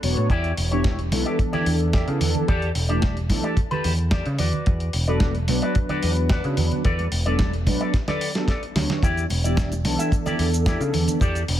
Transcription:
0.02 picked electric bass E1, analog polysynth F#3 B3 D4 C#5, muted clean electric guitar stroke, open hi-hat
0.17 picked electric bass A2, closed hi-hat
0.30 picked electric bass E2, clean electric guitar E4 G4 D5, kick, closed hi-hat
0.44 closed hi-hat
0.57 picked electric bass E1, open hi-hat
0.71 analog polysynth E3 B3 D4 G4, clean electric guitar E4 G4 C#5, closed hi-hat
0.84 kick, snare, closed hi-hat, high conga
0.99 closed hi-hat
1.11 picked electric bass B1, analog polysynth E3 B3 D4 A4, open hi-hat, high conga
1.25 clean electric guitar E4 G4 D5, closed hi-hat
1.39 kick, closed hi-hat
1.53 clean electric guitar E4 G4 D5, closed hi-hat, low conga
1.66 picked electric bass E2, open hi-hat
1.80 closed hi-hat
1.93 clean electric guitar E4 G4 D5, kick, snare, closed hi-hat
2.07 picked electric bass C#3, analog polysynth E3 B3 D4 A4, closed hi-hat
2.21 picked electric bass E2, muted clean electric guitar stroke, open hi-hat, low conga
2.35 closed hi-hat, low conga
2.48 picked electric bass E2, clean electric guitar G4 A4 D5, kick, closed hi-hat
2.62 closed hi-hat
2.75 picked electric bass E1, open hi-hat
2.89 analog polysynth E3 A3 D4 G4, clean electric guitar G4 A4 D5, closed hi-hat
3.02 kick, snare, closed hi-hat, high conga
3.17 closed hi-hat
3.29 picked electric bass B1, analog polysynth E3 A3 D4 A4, kick, open hi-hat, high conga
3.43 clean electric guitar G4 A4 D5, closed hi-hat
3.57 kick, closed hi-hat
3.71 clean electric guitar G4 A4 B4, closed hi-hat, low conga
3.84 picked electric bass E2, open hi-hat
3.99 closed hi-hat
4.11 clean electric guitar G4 A4 D5, kick, snare, closed hi-hat
4.26 picked electric bass C#3, closed hi-hat
4.39 picked electric bass E2, clean electric guitar F#4 B4 D5, open hi-hat, low conga
4.53 closed hi-hat, low conga
4.66 picked electric bass E2, kick, closed hi-hat
4.80 closed hi-hat
4.93 picked electric bass E1, open hi-hat
5.07 analog polysynth F#3 B3 D4 A4, clean electric guitar F#4 B4 D5, closed hi-hat
5.20 kick, snare, closed hi-hat, high conga
5.35 closed hi-hat
5.47 picked electric bass B1, analog polysynth F#3 B3 D4 B4, open hi-hat, high conga
5.62 clean electric guitar F#4 B4 D5, closed hi-hat
5.75 kick, closed hi-hat
5.89 clean electric guitar F#4 B4 D5, closed hi-hat, low conga
6.03 picked electric bass E2, open hi-hat
6.17 closed hi-hat
6.29 clean electric guitar F#4 B4 D5, kick, snare, closed hi-hat
6.44 picked electric bass C#3, analog polysynth F#3 B3 D4 B4, closed hi-hat
6.57 picked electric bass E2, muted clean electric guitar stroke, open hi-hat, low conga
6.72 closed hi-hat, low conga
6.84 picked electric bass E2, clean electric guitar A4 B4 D5, kick, closed hi-hat
6.99 closed hi-hat, high conga
7.12 picked electric bass E1, open hi-hat
7.25 analog polysynth F#3 B3 D4 A4, clean electric guitar A4 B4 D5, closed hi-hat
7.39 kick, snare, closed hi-hat, high conga
7.53 closed hi-hat
7.66 picked electric bass B1, analog polysynth F#3 B3 D4 B4, kick, open hi-hat, high conga
7.80 clean electric guitar A4 B4 D5, closed hi-hat
7.94 kick, snare, closed hi-hat
8.08 clean electric guitar A4 B4 D5, snare, closed hi-hat, low conga
8.21 open hi-hat
8.34 analog polysynth F#3 B3 D4 A4, snare, closed hi-hat
8.48 clean electric guitar A4 B4 D5, kick, snare, closed hi-hat
8.63 closed hi-hat
8.75 picked electric bass D2, analog polysynth F#3 B3 D4 C#5, muted clean electric guitar stroke, snare, open hi-hat, low conga
8.89 snare, closed hi-hat, low conga
9.03 picked electric bass E2, clean electric guitar E4 G4 D5, kick, closed hi-hat, shaker
9.17 closed hi-hat, shaker
9.30 picked electric bass E1, open hi-hat, muted conga
9.44 analog polysynth E3 B3 D4 G4, clean electric guitar E4 G4 D5, closed hi-hat, shaker
9.57 kick, snare, closed hi-hat, high conga, shaker
9.72 closed hi-hat, muted conga, shaker
9.83 picked electric bass B1, analog polysynth E3 B3 D4 A4, open hi-hat, high conga
9.99 clean electric guitar E4 G4 E5, closed hi-hat, shaker
10.12 kick, closed hi-hat, shaker
10.26 clean electric guitar E4 G4 D5, closed hi-hat, muted conga, low conga, shaker
10.39 picked electric bass E2, open hi-hat
10.53 closed hi-hat, shaker
10.66 clean electric guitar E4 G4 D5, kick, snare, closed hi-hat, muted conga, shaker
10.80 picked electric bass C#3, analog polysynth E3 B3 D4 A4, closed hi-hat, shaker
10.93 picked electric bass E2, muted clean electric guitar stroke, open hi-hat, low conga
11.07 closed hi-hat, low conga, shaker
11.20 picked electric bass E2, clean electric guitar G4 A4 D5, kick, closed hi-hat, muted conga, shaker
11.35 closed hi-hat, shaker
11.48 picked electric bass E1, open hi-hat

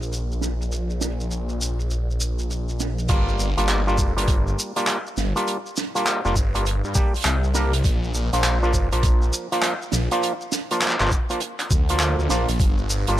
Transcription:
Already playing: detuned saw bass A#1, clav F3 A#3 D4 F4
0.01 closed hi-hat, shekere
0.12 closed hi-hat, shekere
0.32 shekere
0.41 snare, shekere
0.61 closed hi-hat, shekere
0.72 closed hi-hat, shekere
0.90 closed hi-hat, shekere
1.01 snare, shekere
1.11 closed hi-hat
1.20 shekere
1.30 closed hi-hat, shekere
1.49 closed hi-hat, shekere
1.61 shekere
1.79 closed hi-hat, shekere
1.91 closed hi-hat, shekere
2.10 shekere
2.21 shekere
2.39 closed hi-hat, shekere
2.50 closed hi-hat, shekere
2.69 closed hi-hat, shekere
2.80 snare, shekere
2.98 closed hi-hat, shekere
3.09 detuned saw bass G1, clav G3 A#3 D4 F4, kick, closed hi-hat, crash, shekere
3.29 shekere
3.39 detuned saw bass G1, shekere
3.57 detuned saw bass G1, clav G3 A#3 D4 F4, closed hi-hat, shekere
3.69 clap, closed hi-hat, shekere
3.87 clav G3 A#3 D4 F4, shekere
3.98 kick, shekere
4.17 detuned saw bass G1, clav G3 A#3 D4 F4, closed hi-hat, shekere
4.28 kick, closed hi-hat, shekere
4.47 shekere
4.59 shekere
4.76 clav G3 A#3 D4 F4, closed hi-hat, shekere
4.87 clap, closed hi-hat, shekere
5.07 shekere
5.17 detuned saw bass G1, snare, shekere
5.36 clav G3 A#3 D4 F4, closed hi-hat, shekere
5.47 closed hi-hat, shekere
5.66 shekere
5.77 snare, shekere
5.95 clav G3 A#3 D4 F4, closed hi-hat, shekere
6.06 clap, closed hi-hat, shekere
6.25 detuned saw bass F1, clav G3 A#3 D4 F4, shekere
6.36 detuned saw bass G1, kick, shekere
6.55 clav G3 A#3 D4 F4, closed hi-hat, shekere
6.66 closed hi-hat, shekere
6.84 detuned saw bass G2, shekere
6.95 clav G3 A#3 D4 G4, kick, shekere
7.15 closed hi-hat, shekere
7.17 closed hi-hat
7.21 closed hi-hat
7.24 detuned saw bass C2, clap, closed hi-hat, shekere
7.44 shekere
7.55 clav G3 A#3 D4 A#4, snare, shekere
7.73 closed hi-hat, shekere
7.84 detuned saw bass A#1, kick, closed hi-hat, shekere
8.04 shekere
8.14 detuned saw bass A#1, shekere
8.33 detuned saw bass A#1, clav F3 A#3 D4 F4, closed hi-hat, shekere
8.43 clap, closed hi-hat, shekere
8.63 clav F3 A#3 D4 F4, shekere
8.74 kick, shekere
8.92 detuned saw bass A#1, clav F3 A#3 D4 F4, closed hi-hat, shekere
9.03 kick, closed hi-hat, shekere
9.22 shekere
9.33 shekere
9.52 clav F3 A#3 D4 F4, closed hi-hat, shekere
9.62 clap, closed hi-hat, shekere
9.82 shekere
9.92 detuned saw bass A#1, snare, shekere
10.11 clav F3 A#3 D4 F4, closed hi-hat, shekere
10.23 closed hi-hat, shekere
10.41 shekere
10.52 snare, shekere
10.71 clav F3 A#3 D4 F4, closed hi-hat, shekere
10.81 clap, closed hi-hat, shekere
10.88 clap
10.91 clap
11.00 detuned saw bass G1, clav F3 A#3 D4 F4, clap, shekere
11.07 clap
11.11 kick, shekere
11.30 clav F3 A#3 D4 F4, closed hi-hat, shekere
11.40 closed hi-hat, shekere
11.59 clap, closed hi-hat, shekere
11.71 detuned saw bass D2, kick, shekere
11.89 clav F3 A#3 D4 F4, closed hi-hat, shekere
11.99 clap, closed hi-hat, shekere
12.19 detuned saw bass D2, shekere
12.29 detuned saw bass A#1, clav F3 A#3 D4 F4, snare, shekere
12.48 detuned saw bass A#1, closed hi-hat, shekere
12.60 detuned saw bass G1, kick, closed hi-hat, shekere
12.78 shekere
12.89 detuned saw bass G1, shekere
13.07 detuned saw bass G1, clav G3 A#3 D4 F4, closed hi-hat, shekere

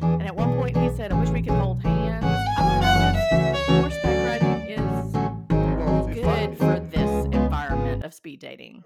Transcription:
Already playing: upright bass E2
0.01 steel-string acoustic guitar E3 B3 D4 G#4
0.38 upright bass B1, steel-string acoustic guitar E3 B3 D4 G#4
0.74 steel-string acoustic guitar E3 B3 D4 G#4
1.10 upright bass A1, steel-string acoustic guitar C#3 E3 A3 C#4 G#4
1.48 upright bass B1, steel-string acoustic guitar C#3 E3 A3 C#4 G#4
1.84 upright bass A1, steel-string acoustic guitar C#3 E3 A3 C#4 G#4
2.21 upright bass G#1, steel-string acoustic guitar C#3 E3 A3 C#4 G#4, violin F#5
2.46 violin G#5
2.58 upright bass F#1, steel-string acoustic guitar C#3 E3 A3 C#4 F#4
2.81 violin F#5
2.95 steel-string acoustic guitar C#3 E3 A3 C#4 F#4
3.16 violin E5
3.31 upright bass C#2, steel-string acoustic guitar C#3 E3 A3 C#4 F#4
3.54 violin C#5
3.68 steel-string acoustic guitar C#3 E3 A3 C#4 F#4
3.91 violin D5
4.04 upright bass D2, steel-string acoustic guitar D3 F#3 A3 C#4 F#4
4.40 steel-string acoustic guitar D3 F#3 A3 C#4 F#4
4.76 upright bass A1, steel-string acoustic guitar D3 F#3 A3 C#4 F#4
5.14 steel-string acoustic guitar D3 F#3 A3 C#4 F#4
5.50 upright bass G#1, steel-string acoustic guitar D#3 F#3 C4 D#4 G#4
5.86 steel-string acoustic guitar D#3 F#3 C4 D#4 G#4
6.23 upright bass D#2, steel-string acoustic guitar D#3 F#3 C4 D#4 G#4
6.60 steel-string acoustic guitar D#3 F#3 C4 D#4 G#4
6.96 upright bass C#2, steel-string acoustic guitar C#3 G#3 B3 F4 G#4
7.33 steel-string acoustic guitar C#3 G#3 B3 F4 G#4
7.69 upright bass G#1, steel-string acoustic guitar C#3 G#3 B3 F4 G#4

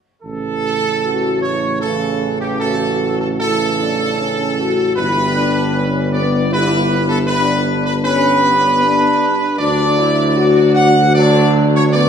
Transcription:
0.22 tuba A1, trombone section C#3 E3, trumpet section A4
1.05 french horn section F#4
1.42 french horn section E4, trumpet section C#5
1.81 trombone section C#3 E3, trumpet section A4
2.40 trumpet section G4
2.60 trombone section C#3 E3, french horn section F#4, trumpet section A4
3.20 trumpet section A4
3.39 trombone section C#3 E3, french horn section E4, trumpet section A4
3.80 french horn section D4
4.20 french horn section C#4
4.60 french horn section F#4
4.96 tuba G1, trombone section D3 G3, french horn section E4, trumpet section B4
5.36 french horn section D4
5.75 french horn section C#4
6.13 french horn section B3, trumpet section D5
6.51 trombone section D3 G3, french horn section E4, trumpet section B4
7.09 trumpet section A4
7.27 trombone section D3 G3, french horn section D4, trumpet section B4
7.85 trumpet section B4
8.04 trombone section D3 G3, french horn section C#4, trumpet section B4
8.45 french horn section B3
8.83 french horn section D4
9.59 tuba D2, trombone section D3 F#3, french horn section D4, trumpet section D5
9.99 french horn section E4
10.37 french horn section F#4
10.75 trumpet section F#5
11.14 trombone section D3 F#3, french horn section D4, trumpet section D5
11.74 trumpet section C#5
11.92 trombone section D3 F#3, french horn section B3, trumpet section D5

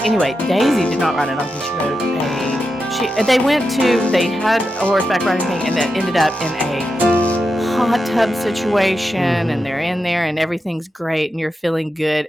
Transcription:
Already playing: baritone saxophone C2
0.00 cuban tres A#3, high bongo, maracas
0.19 nylon-string guitar E3 A#3 C4 E4, high bongo, short guiro, maracas
0.39 nylon-string guitar E3 A#3 C4 E4, cuban tres C4, low bongo, short guiro, maracas
0.59 baritone saxophone F2, nylon-string guitar D3 A3 C4 F4, cuban tres A3, high bongo, long guiro
0.79 nylon-string guitar A3 C4 F4
0.90 baritone saxophone F2
0.99 cuban tres D4, high bongo, short guiro
1.20 short guiro
1.30 baritone saxophone F2
1.39 cuban tres A4, muted nylon-string guitar stroke, high bongo, long guiro
1.61 cuban tres D4
1.79 nylon-string guitar D3 A3 C4 F4, high bongo, low bongo, short guiro
2.00 nylon-string guitar A3 C4 F4, cuban tres C4, short guiro
2.20 baritone saxophone C2, nylon-string guitar C3 E3 A#3 C4 E4, high bongo, long guiro
2.40 nylon-string guitar E3 A#3 C4 E4, cuban tres E4, high bongo
2.50 baritone saxophone C2
2.60 cuban tres C4, high bongo, short guiro
2.80 cuban tres G4, short guiro
2.90 baritone saxophone C2
3.00 muted nylon-string guitar stroke, high bongo, long guiro
3.20 cuban tres C4, high bongo
3.40 nylon-string guitar E3 A#3 C4 E4, high bongo, low bongo, short guiro
3.59 nylon-string guitar E3 A#3 C4 E4, cuban tres C4, high bongo, short guiro
3.79 baritone saxophone F2, nylon-string guitar D3 A3 C4 F4, cuban tres A3, high bongo, long guiro, maracas
3.99 nylon-string guitar A3 C4 F4, maracas
4.10 baritone saxophone F2
4.20 cuban tres D4, high bongo, short guiro, maracas
4.40 short guiro, maracas
4.50 baritone saxophone F2
4.59 cuban tres A4, muted nylon-string guitar stroke, high bongo, long guiro, maracas
4.80 cuban tres D4, maracas
5.00 nylon-string guitar D3 A3 C4 F4, high bongo, low bongo, short guiro, maracas
5.20 nylon-string guitar A3 C4 F4, cuban tres C4, short guiro, maracas
5.40 baritone saxophone C2, nylon-string guitar C3 E3 A#3 C4 E4, high bongo, long guiro, maracas
5.60 nylon-string guitar E3 A#3 C4 E4, cuban tres E4, high bongo, maracas
5.70 baritone saxophone C2
5.80 cuban tres C4, high bongo, short guiro, maracas
6.00 cuban tres G4, short guiro, maracas
6.10 baritone saxophone C2
6.20 muted nylon-string guitar stroke, high bongo, long guiro, maracas
6.40 cuban tres C4, high bongo, maracas
6.60 nylon-string guitar E3 A#3 C4 E4, high bongo, low bongo, short guiro, maracas
6.80 nylon-string guitar E3 A#3 C4 E4, cuban tres C4, high bongo, short guiro, maracas
6.99 nylon-string guitar F2 A2 D3 A3 C4 F4, baritone saxophone F2, cuban tres F4 C5 D5, low bongo, long guiro, maracas

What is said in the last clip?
Anyway, Daisy did not ride a donkey. She rode a she. They went to they had a horseback riding thing, and that ended up in a hot tub situation. Mhm. And they're in there, and everything's great, and you're feeling good.